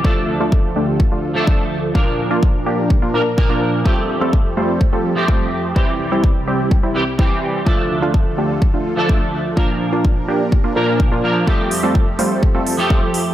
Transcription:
<<
  \new Staff \with { instrumentName = "Supersaw synth" } { \time 4/4 \key f \major \tempo 4 = 126 <a d' f'>8. <a d' f'>8 r16 <a d' g'>8. <a d' f'>8 r16 <a d' f'>8 r8 | <bes d' f'>8. <bes d' f'>8 r16 <bes d' g'>8. <bes d' f'>16 <bes d' bes'>8. <bes d' f'>8. | <g a c' f' a'>8. <g a c' f' a'>8 r16 <g a c' f' c''>8. <g a c' f' a'>8 r16 <g a c' f' a'>8 r8 | <g c' e'>8. <g c' e'>8 r16 <g c' g'>8. <g c' e'>8 r16 <g c' e'>8 r8 |
<a d' f'>8. <a d' f'>8 r16 <a d' g'>8. <a d' f'>8 r16 <a d' f'>8 r8 | <bes d' f'>8. <bes d' f'>8 r16 <bes d' g'>8. <bes d' f'>16 <bes d' bes'>8. <bes d' f'>8. | <g a c' f' a'>8. <g a c' f' a'>8 r16 <g a c' f' c''>8. <g a c' f' a'>8 r16 <g a c' f' a'>8 r8 | }
  \new Staff \with { instrumentName = "Clean electric guitar" } { \time 4/4 \key f \major <f a d' a'>2~ <f a d' a'>8. <f a d' a'>4~ <f a d' a'>16 | <bes, f bes d' bes'>2~ <bes, f bes d' bes'>8 <bes, f bes d' bes'>16 r16 <bes, f bes d' bes'>4 | <f a c' g'>2~ <f a c' g'>8. <f a c' g'>4~ <f a c' g'>16 | <e g c' g'>2~ <e g c' g'>8 <e g c' g'>16 r16 <e g c' g'>4 |
<f a d' a'>2~ <f a d' a'>8. <f a d' a'>4~ <f a d' a'>16 | <bes, f bes d' bes'>2~ <bes, f bes d' bes'>8 <bes, f bes d' bes'>4 <f bes d' bes'>8 | <f a c' g'>2~ <f a c' g'>8. <f a c' g'>4~ <f a c' g'>16 | }
  \new Staff \with { instrumentName = "Supersaw synth" } { \time 4/4 \key f \major << { <d, f' a'>1 | <bes, d' bes'>1 | <f, g' a'>1 | <c, e'>1 |
<d, f' a'>1 | <bes, d' bes'>1 | <f, g' a'>1 | } \\ { d1 | f1 | f1 | c1 |
d1 | f1~ | f1 | } >> }
  \new DrumStaff \with { instrumentName = "Drums" } \drummode { \time 4/4 bd4 bd4 bd4 bd4 | bd4 bd4 bd4 bd4 | bd4 bd4 bd4 bd4 | bd4 bd4 bd4 bd4 |
bd4 bd4 bd4 bd4 | bd4 bd4 bd4 bd4 | bd8 hho8 bd8 hho8 bd8 hho8 bd8 hho8 | }
>>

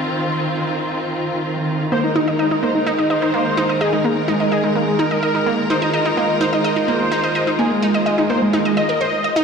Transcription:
<<
  \new Staff \with { instrumentName = "Analog synth lead" } { \time 4/4 \key aes \mixolydian \tempo 4 = 127 << { r1 | c''8 r4 c''8 r8 c''4. | aes'8 r4 aes'8 r8 bes'4. | c''8 r4 c''8 r8 c''4. |
aes'8 r4 c''8 r8 ees''4. | } \\ { r1 | r16 ees'16 ees'16 r16 ees'16 ees'16 r16 ees'16 ees'16 ees'16 r4. | r16 aes16 aes16 r16 aes16 aes16 r16 aes16 aes16 aes16 r4. | r16 ees'16 ees'16 r16 ees'16 ees'16 r16 ees'16 ees'16 ees'16 r4. |
r16 aes16 aes16 r16 aes16 aes16 r16 aes16 aes16 aes16 r4. | } >> }
  \new Staff \with { instrumentName = "String section" } { \time 4/4 \key aes \mixolydian << { <ees f'>1 | <aes bes'>1~ | <aes bes'>1~ | <aes bes'>1~ |
<aes bes'>1 | } \\ { c'1 | ees'1~ | ees'1 | f'1~ |
f'1 | } >> }
  \new Staff \with { instrumentName = "Synth arpeggio sound" } { \time 4/4 \key aes \mixolydian r1 | bes16 r16 ees'16 ees''16 ees''16 ees'16 bes16 r16 ees'16 ees''16 ees''16 ees'16 bes16 r16 ees'16 ees''16 | ees''16 ees'16 bes16 r16 ees'16 ees''16 ees''16 ees'16 bes16 r16 ees'16 ees''16 ees''16 ees'16 bes16 r16 | ees'16 ees''16 ees''16 ees'16 bes16 r16 ees'16 ees''16 ees''16 ees'16 bes16 r16 ees'16 ees''16 ees''16 ees'16 |
bes16 r16 ees'16 ees''16 ees''16 ees'16 bes16 r16 ees'16 ees''16 ees''16 bes'16 c''16 r16 ees''16 ees'16 | }
>>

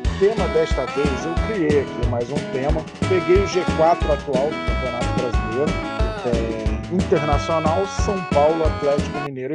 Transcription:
<<
  \new Staff \with { instrumentName = "Tenor saxophone" } { \time 4/4 \key e \mixolydian \tempo 4 = 181 r4 e'4. cis'4 fis'8 | e'8 r2. r8 | r4 e'4. cis'4 fis'8 | gis'8 r4 e'4. cis'4 |
fis'4 e'8 cis'8 a4 r4 | r4. e'4. cis'4 | fis'4 e'8 cis'8 gis4 r8 fis'8 | }
  \new Staff \with { instrumentName = "Steel-string acoustic guitar" } { \time 4/4 \key e \mixolydian << { r4 <d gis b e'>8 <b e'>8 r4 <d gis b e'>8 <b e'>8 | r4 <d gis b e'>4 r4 <d gis b e'>8 <b e'>8 | r4 <d gis b e'>8 <b e'>8 r4 <d gis b e'>8 <b e'>8 | r4 <d gis b e'>8 <b e'>8 r2 |
r4 <e g cis' e'>8 <cis' e'>8 r4 <e g cis' e'>8 <cis' e'>8 | r4 <e g cis' e'>8 <cis' e'>8 r2 | r4 <d gis b e'>8 <b e'>8 r4 <d gis b e'>8 <b e'>8 | } \\ { e,2 b,2 | e,2 b,2 | e,2 b,2 | e,2 fis,4 gis,4 |
a,2 e,2 | a,2 g,4 fis,4 | e,2 b,2 | } >> }
  \new Staff \with { instrumentName = "Upright bass" } { \clef bass \time 4/4 \key e \mixolydian e,8 r8 cis,8 r8 b,,8 r8 d,8 r8 | e,8 r8 fis,8 r8 gis,8 r8 a,8 r8 | b,8 r8 gis,8 r8 fis,8 r8 e,8 r8 | b,,8 r8 cis,8 r8 b,,8 r8 gis,,8 r8 |
a,,8 r8 fis,,8 r8 g,,8 r8 b,,8 r8 | cis,8 r8 e,8 r8 g,8 r8 fis,8 r8 | e,8 r8 f,8 r8 fis,8 r8 e,8 r8 | }
  \new DrumStaff \with { instrumentName = "Drums" } \drummode { \time 4/4 <cymc bd sn>8 sn16 sn16 <hhp sn>8 sn8 <bd sn>8 sn16 sn16 <hhp sn>8 sn8 | <bd sn>8 sn8 <hhp sn>8 sn8 <bd sn>8 sn16 sn16 <hhp sn>8 sn16 sn16 | <bd sn>16 sn16 sn16 sn16 <hhp sn>8 sn8 <bd sn>8 sn16 sn16 <hhp sn>8 sn16 sn16 | <bd sn>16 sn16 sn8 <hhp sn>8 sn8 <bd sn>8 sn8 <hhp sn>8 sn8 |
<bd sn>8 sn8 <hhp sn>8 sn8 <bd sn>8 sn16 sn16 <hhp sn>8 sn16 sn16 | <bd sn>8 sn8 <hhp sn>8 sn8 <bd sn>8 sn8 <hhp sn>8 sn8 | <bd sn>16 sn16 sn8 <hhp sn>8 sn8 <bd sn>8 sn16 sn16 <hhp sn>8 sn8 | }
>>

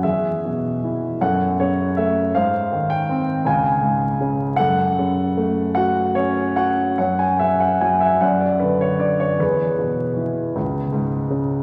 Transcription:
<<
  \new Staff \with { instrumentName = "Grand piano" } { \time 6/8 \key fis \minor \tempo 4. = 52 << { e''4. fis''8 cis''8 e''8 | eis''8. g''8. gis''4 r8 | fis''4. fis''8 cis''8 fis''8 | fis''16 gis''16 e''16 fis''16 gis''16 e''16 fis''16 d''16 b'16 cis''16 d''16 cis''16 |
b'2~ b'8 r8 | } \\ { gis'4. a'4. | bis'4. eis''4. | a'2~ a'8 r8 | cis''4. d''4. |
gis'2~ gis'8 r8 | } >> }
  \new Staff \with { instrumentName = "Grand piano" } { \clef bass \time 6/8 \key fis \minor e,8 b,8 e8 fis,8 cis8 a8 | gis,8 dis8 bis8 cis,8 gis,8 cis8 | fis,8 cis8 a8 fis'8 cis'8 fis'8 | fis,8 cis8 fis8 fis,8 d8 d'8 |
e,8 b,8 e8 cis,8 gis,8 cis8 | }
>>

